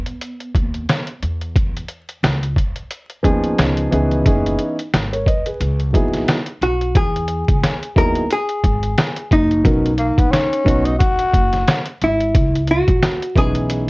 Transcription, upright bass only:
0.55 0.84 D#2 medium
1.22 1.81 E2 medium
2.23 2.53 C#2 medium
3.24 3.54 D#2 medium
3.58 3.88 C#2 medium
3.92 4.22 C#2 medium
4.26 4.55 F#1 medium
4.94 5.23 G#1 medium
5.60 5.94 C#2 loud
5.94 6.24 A#1 medium
6.61 6.91 B1 medium
6.95 7.42 E2 loud
7.48 7.61 C#2 medium
7.96 8.26 D#2 medium
8.64 8.93 G#1 medium
9.31 9.61 F#1 medium
9.65 10.11 B1 loud
10.18 10.31 A#1 medium
10.66 10.96 B1 medium
11.34 11.63 F#1 medium
12.02 12.31 G#1 medium
12.35 12.81 C#2 medium
12.88 13.00 A#1 medium
13.36 13.90 B1 medium

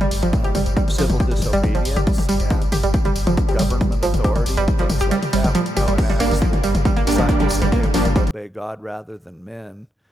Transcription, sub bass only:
0.11 0.22 G1 loud
0.23 0.33 G1 medium
0.55 0.65 G1 loud
0.66 0.76 G1 medium
0.98 1.09 G1 loud
1.10 1.20 G1 medium
1.42 1.52 G1 loud
1.53 1.63 G1 medium
1.85 1.96 G1 loud
1.96 2.07 G1 medium
2.29 2.39 G1 loud
2.40 2.50 G1 medium
2.72 2.83 G1 medium
2.83 2.94 G1 medium
3.16 3.26 G1 loud
3.27 3.37 G1 medium
3.59 3.70 G1 loud
3.70 3.81 G1 medium
4.03 4.13 G1 loud
4.14 4.24 G1 medium
4.46 4.57 G1 loud
4.57 4.68 G1 medium
4.90 5.00 G1 loud
5.01 5.11 G1 medium
5.33 5.44 G1 loud
5.44 5.55 G1 medium
5.77 5.87 G1 loud
5.88 5.98 G1 medium
6.20 6.31 G1 loud
6.31 6.42 G1 medium
6.63 6.74 G1 loud
6.75 6.85 G1 medium
7.07 7.18 G1 loud
7.18 7.29 G1 medium
7.50 7.61 G1 loud
7.62 7.72 G1 medium
7.94 8.04 G1 loud
8.05 8.15 G1 medium

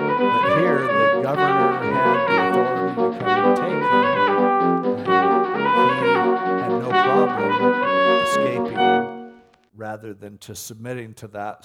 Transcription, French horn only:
0.17 0.27 B3 medium
0.64 0.73 A#3 medium
1.12 1.21 A#3 medium
1.58 1.67 A#3 medium
2.04 2.13 A#3 medium
2.51 2.60 A#3 medium
2.97 3.06 A#3 medium
3.43 3.52 B3 medium
3.91 4.00 B3 medium
4.37 4.46 B3 medium
4.82 4.91 B3 medium
5.28 5.38 A#3 medium
5.74 5.83 A#3 medium
6.21 6.30 A#3 medium
6.68 6.77 A#3 medium
7.14 7.23 B3 medium
7.61 7.70 B3 medium
8.06 8.15 A#3 medium
8.55 8.64 A#3 medium
8.78 8.98 A#3 medium

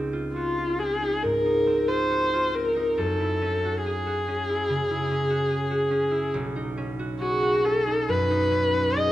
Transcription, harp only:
0.00 3.02 C#2 soft
0.00 0.79 C4 soft
0.00 1.01 D#4 soft
0.00 0.12 F4 soft
0.13 0.57 F4 soft
0.36 0.73 F#4 soft
0.58 1.87 F4 soft
0.81 1.65 C4 soft
1.02 1.44 D#4 soft
1.24 3.02 G#2 soft
1.45 2.75 D#4 soft
1.67 2.53 C4 soft
1.88 2.32 F4 soft
2.11 2.48 F#4 soft
2.33 3.02 F4 soft
2.54 3.02 C4 soft
2.76 3.01 D#4 soft
2.98 6.37 F#2 soft
3.20 4.48 E4 soft
3.42 4.27 C#4 soft
3.64 4.05 F#4 soft
3.86 4.22 G#4 soft
4.06 5.29 F#4 soft
4.28 5.10 C#4 soft
4.49 4.90 E4 soft
4.69 6.37 C#3 soft
4.91 6.10 E4 soft
5.11 5.90 C#4 soft
5.30 5.69 F#4 soft
5.51 5.85 G#4 soft
5.71 6.98 F#4 soft
5.91 6.76 C#4 soft
6.11 6.37 E4 soft
6.34 9.11 B1 soft
6.56 7.86 D#4 soft
6.77 7.64 C#4 soft
6.99 7.42 F#4 soft
7.21 7.58 G#4 soft
7.43 8.72 F#4 soft
7.66 8.50 C#4 soft
7.87 8.29 D#4 soft
8.08 9.11 F#2 soft
8.30 9.11 D#4 soft
8.51 9.11 C#4 soft
8.74 9.11 F#4 soft
8.96 9.11 G#4 soft

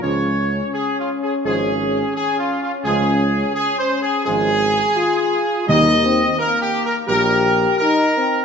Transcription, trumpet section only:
0.02 0.69 C#5 medium
0.74 0.96 G#4 medium
0.99 1.10 F4 medium
1.22 1.33 G#4 medium
1.45 2.11 G#4 loud
2.15 2.37 G#4 loud
2.39 2.61 F4 medium
2.62 2.73 F4 medium
2.84 3.51 G#4 loud
3.55 3.77 G#4 loud
3.79 4.01 C5 loud
4.01 4.23 G#4 loud
4.24 5.64 G#4 loud
5.69 6.35 D#5 loud
6.39 6.60 A#4 loud
6.62 6.84 G4 loud
6.85 6.96 A#4 loud
7.08 7.74 A#4 loud
7.78 8.45 A#4 loud

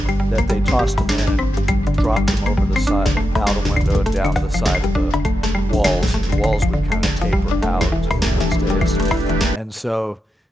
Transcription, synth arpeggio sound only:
0.09 0.17 G3 medium
0.20 0.29 G3 medium
0.38 0.44 A#3 medium
0.50 0.59 G3 medium
0.68 0.74 C4 medium
0.79 0.85 G4 loud
0.98 1.03 G3 medium
1.09 1.18 D4 medium
1.27 1.31 D4 medium
1.39 1.53 C4 medium
1.57 1.63 G2 medium
1.68 1.82 G3 medium
1.87 1.92 D3 medium
1.98 2.07 D4 medium
2.16 2.25 G3 medium
2.28 2.37 G3 medium
2.46 2.52 A#3 medium
2.57 2.67 G3 medium
2.76 2.82 C4 medium
2.87 2.93 D4 loud
3.05 3.11 D3 medium
3.17 3.26 A3 medium
3.35 3.39 A3 medium
3.46 3.60 G3 medium
3.65 3.71 D2 medium
3.76 3.90 D3 medium
3.95 4.00 A2 medium
4.06 4.15 A3 medium
4.24 4.33 D3 medium
4.36 4.45 D3 medium
4.54 4.60 F3 medium
4.65 4.75 D3 medium
4.84 4.89 G3 medium
4.95 5.01 D4 loud
5.13 5.19 D3 medium
5.25 5.34 A3 medium
5.43 5.47 A3 medium
5.55 5.68 G3 medium
5.73 5.79 D2 medium
5.84 5.98 D3 medium
6.03 6.08 A2 medium
6.14 6.23 A3 medium
6.32 6.41 D3 medium
6.44 6.53 D3 medium
6.62 6.68 F3 medium
6.73 6.83 D3 medium
6.92 7.00 A3 medium
7.03 7.17 D3 medium
7.21 7.25 F3 loud
7.33 7.38 G3 loud
7.51 7.55 D4 medium
7.62 7.76 A3 medium
7.81 7.87 E2 medium
7.92 8.06 E3 medium
8.11 8.16 A#2 medium
8.22 8.31 A#3 medium
8.40 8.49 E3 medium
8.52 8.61 E3 medium
8.70 8.76 G3 medium
8.81 8.91 E3 medium
9.00 9.05 A3 medium
9.11 9.17 E4 loud
9.29 9.35 E3 medium
9.41 9.50 A#3 medium

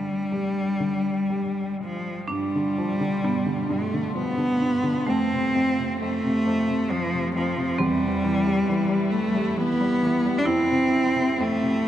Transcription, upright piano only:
0.00 2.27 G2 soft
0.00 0.79 D3 soft
0.32 1.29 G3 soft
0.80 2.26 D3 soft
1.30 2.27 G3 soft
2.29 3.22 G2 soft
2.55 2.99 D3 soft
2.78 4.13 F3 medium
3.00 3.44 D3 soft
3.23 3.67 G2 soft
3.46 3.92 D3 soft
3.69 4.60 G2 soft
3.94 4.36 D3 soft
4.15 5.05 F3 soft
4.38 4.82 D3 soft
4.61 5.06 G2 soft
4.83 5.06 D3 medium
5.07 5.53 F2 medium
5.33 5.77 C3 soft
5.55 6.00 F2 medium
5.78 6.23 C3 soft
6.02 6.45 F2 medium
6.24 6.67 C3 medium
6.46 6.87 F2 medium
6.68 7.12 C3 soft
6.89 7.34 F2 soft
7.14 7.56 C3 soft
7.36 7.77 F2 medium
7.57 7.78 C3 soft
7.80 10.42 E2 medium
8.02 9.74 C3 soft
8.24 8.68 E3 medium
8.47 8.88 G3 medium
8.69 9.56 E3 medium
8.90 9.33 G3 medium
9.35 9.79 G3 soft
9.57 10.01 E3 medium
9.81 10.24 G3 medium
10.03 10.45 E3 medium
10.25 10.46 G3 medium
10.47 11.37 F2 medium
10.71 11.14 C3 soft
10.92 11.87 E4 medium
11.15 11.60 C3 soft
11.38 11.86 F2 medium
11.62 11.87 C3 soft

